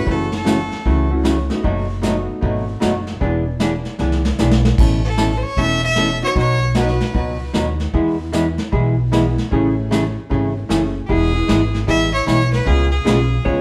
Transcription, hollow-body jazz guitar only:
0.06 0.28 C#3 soft
0.06 0.28 E3 medium
0.06 0.29 A3 medium
0.06 0.29 C#4 medium
0.06 0.29 F#4 medium
0.45 0.57 C#3 medium
0.45 0.57 E3 medium
0.45 0.58 A3 medium
0.45 0.58 C#4 medium
0.45 0.58 F#4 medium
0.85 1.07 C#3 soft
0.85 1.08 E3 medium
0.85 1.08 A3 medium
0.85 1.08 C#4 medium
0.85 1.08 F#4 medium
1.24 1.36 C#3 medium
1.24 1.36 E3 medium
1.24 1.37 A3 medium
1.24 1.37 C#4 medium
1.24 1.37 F#4 medium
1.64 1.86 B2 medium
1.64 1.86 F#3 medium
1.64 1.86 A3 medium
1.64 1.86 D#4 medium
1.64 1.86 F#4 medium
2.02 2.14 B2 medium
2.02 2.15 F#3 medium
2.02 2.15 A3 medium
2.02 2.15 D#4 medium
2.02 2.15 F#4 medium
2.41 2.64 B2 soft
2.41 2.64 F#3 medium
2.41 2.64 A3 medium
2.41 2.65 D#4 medium
2.41 2.65 F#4 medium
2.80 2.93 B2 medium
2.80 2.93 F#3 medium
2.80 2.93 A3 medium
2.80 2.93 D#4 medium
2.80 2.94 F#4 medium
3.20 3.43 E3 medium
3.20 3.43 B3 medium
3.20 3.43 D4 medium
3.20 3.43 G#4 medium
3.60 3.72 E3 medium
3.60 3.72 B3 medium
3.60 3.73 D4 medium
3.60 3.73 G#4 medium
3.99 4.22 E3 medium
3.99 4.22 B3 medium
3.99 4.22 D4 medium
3.99 4.22 G#4 medium
4.39 4.51 E3 medium
4.39 4.51 B3 medium
4.39 4.51 D4 medium
4.39 4.52 G#4 medium
4.79 5.01 B2 medium
4.79 5.01 E3 medium
4.79 5.01 A3 medium
4.79 5.01 C#4 medium
4.79 5.02 A4 medium
5.17 5.29 B2 medium
5.17 5.30 E3 medium
5.17 5.30 A3 medium
5.17 5.30 C#4 medium
5.17 5.30 A4 medium
5.58 5.79 B2 medium
5.58 5.80 E3 medium
5.58 5.80 A3 medium
5.58 5.80 C#4 medium
5.58 5.80 A4 medium
5.97 6.08 B2 medium
5.97 6.09 E3 medium
5.97 6.09 A3 medium
5.97 6.09 C#4 medium
5.97 6.09 A4 medium
6.35 6.58 B2 medium
6.35 6.58 F#3 medium
6.35 6.58 B3 medium
6.35 6.58 D#4 medium
6.35 6.58 F#4 medium
6.75 6.87 B2 medium
6.75 6.87 F#3 medium
6.75 6.88 B3 medium
6.75 6.88 D#4 medium
6.75 6.88 F#4 medium
7.14 7.36 B2 medium
7.14 7.37 F#3 medium
7.14 7.37 B3 medium
7.14 7.37 D#4 soft
7.14 7.37 F#4 medium
7.54 7.66 B2 medium
7.54 7.66 F#3 medium
7.54 7.66 B3 medium
7.54 7.66 D#4 medium
7.54 7.66 F#4 medium
7.93 8.16 E3 soft
7.93 8.16 G#3 medium
7.93 8.16 B3 medium
7.93 8.16 E4 medium
7.93 8.16 G#4 medium
8.32 8.44 E3 medium
8.32 8.45 G#3 medium
8.32 8.45 B3 medium
8.32 8.45 E4 medium
8.32 8.45 G#4 medium
8.72 8.94 E3 medium
8.72 8.94 G#3 medium
8.72 8.94 B3 soft
8.72 8.95 E4 medium
8.72 8.95 G#4 medium
9.12 9.24 E3 medium
9.12 9.24 G#3 medium
9.12 9.24 B3 medium
9.12 9.24 E4 medium
9.12 9.24 G#4 medium
9.51 9.73 C#3 medium
9.51 9.74 E3 medium
9.51 9.74 A3 medium
9.51 9.74 C#4 medium
9.51 9.74 G#4 medium
9.91 10.03 C#3 medium
9.91 10.03 E3 medium
9.91 10.03 A3 medium
9.91 10.03 C#4 medium
9.91 10.03 G#4 medium
10.30 10.52 C#3 medium
10.30 10.52 E3 medium
10.30 10.53 A3 medium
10.30 10.53 C#4 medium
10.30 10.53 G#4 medium
10.69 10.81 C#3 medium
10.69 10.81 E3 medium
10.69 10.82 A3 medium
10.69 10.82 C#4 medium
10.69 10.82 G#4 medium
11.09 11.31 E3 soft
11.09 11.31 G#3 medium
11.09 11.31 B3 medium
11.09 11.31 E4 medium
11.09 11.32 G#4 medium
11.48 11.60 E3 medium
11.48 11.60 G#3 medium
11.48 11.60 B3 medium
11.48 11.61 E4 medium
11.48 11.61 G#4 medium
11.87 12.10 E3 soft
11.87 12.10 G#3 medium
11.87 12.10 B3 medium
11.87 12.10 E4 medium
11.87 12.10 G#4 medium
12.27 12.39 E3 medium
12.27 12.39 G#3 medium
12.27 12.39 B3 medium
12.27 12.39 E4 medium
12.27 12.39 G#4 medium
12.65 12.88 C#3 soft
12.65 12.88 G#3 medium
12.65 12.89 B3 medium
12.65 12.89 F4 medium
12.65 12.89 G#4 medium
13.05 13.17 C#3 medium
13.05 13.18 G#3 medium
13.05 13.18 B3 medium
13.05 13.18 F4 medium
13.05 13.18 G#4 medium
13.45 13.61 C#3 medium
13.45 13.61 G#3 medium
13.45 13.61 B3 medium
13.45 13.61 F4 medium
13.45 13.61 G#4 medium

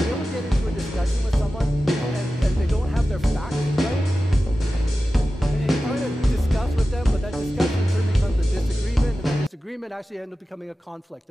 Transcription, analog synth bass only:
0.00 0.11 D2 medium
0.12 0.62 F#2 medium
0.66 0.91 A1 medium
0.93 1.30 A1 medium
1.33 1.46 D2 loud
1.61 1.86 D3 medium
1.88 2.00 D2 medium
2.02 2.53 B2 medium
2.56 2.81 D2 medium
2.84 3.21 D2 medium
3.24 3.37 D2 loud
3.52 3.76 D3 medium
3.79 3.91 D2 medium
3.92 4.43 F#2 medium
4.46 4.71 A1 medium
4.74 5.11 A1 medium
5.15 5.27 D2 loud
5.42 5.67 D3 medium
5.70 5.82 D2 medium
5.84 6.34 B2 medium
6.38 6.63 D2 medium
6.65 7.02 D2 medium
7.06 7.18 D2 loud
7.33 7.58 D3 medium
7.60 7.73 D2 medium
7.74 8.25 F#2 medium
8.29 8.54 A1 medium
8.56 8.93 A1 medium
8.97 9.09 D2 loud
9.25 9.47 D3 loud

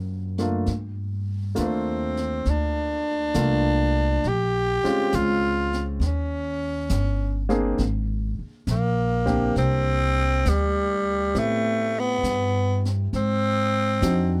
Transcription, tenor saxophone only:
1.58 2.51 C4 medium
2.50 4.30 D4 medium
4.28 5.17 G4 medium
5.16 5.85 F4 medium
6.06 7.49 C#4 medium
8.71 9.54 A#3 medium
9.58 10.50 C4 medium
10.49 11.40 G3 medium
11.39 12.01 A3 medium
11.99 12.86 B3 medium
13.16 14.40 C4 loud

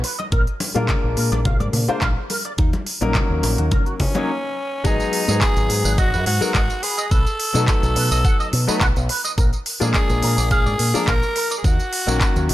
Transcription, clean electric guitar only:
0.04 0.15 B4 medium
0.19 0.25 D#5 medium
0.32 0.43 A#4 medium
1.17 1.28 A#4 medium
1.32 1.39 D5 medium
1.45 1.56 F5 medium
1.60 1.67 D5 medium
2.02 2.06 F5 medium
2.30 2.41 A#4 medium
2.45 2.52 D5 medium
2.58 2.70 D#4 medium
3.43 3.55 D#4 medium
3.58 3.65 F#4 medium
3.71 3.83 A#4 medium
3.86 3.93 F#4 medium
4.85 4.96 G#4 medium
5.70 5.81 G#4 medium
5.85 5.91 B4 medium
5.98 6.09 D#5 medium
6.13 6.20 B4 medium
6.55 6.59 D#5 medium
6.83 6.94 B4 medium
6.98 7.05 D#5 medium
7.11 7.23 B4 medium
7.96 8.07 B4 medium
8.11 8.18 D#5 medium
8.25 8.36 F#5 medium
8.40 8.46 D#5 medium
8.81 8.86 F#5 medium
9.09 9.21 B4 medium
9.24 9.31 D#5 medium
9.38 9.49 A#4 medium
10.23 10.34 A#4 medium
10.38 10.44 D5 medium
10.51 10.62 F5 medium
10.66 10.73 D5 medium
11.08 11.12 F5 medium
11.36 11.47 A#4 medium
11.51 11.58 D5 medium
11.64 11.76 D#4 medium
12.49 12.54 D#4 medium

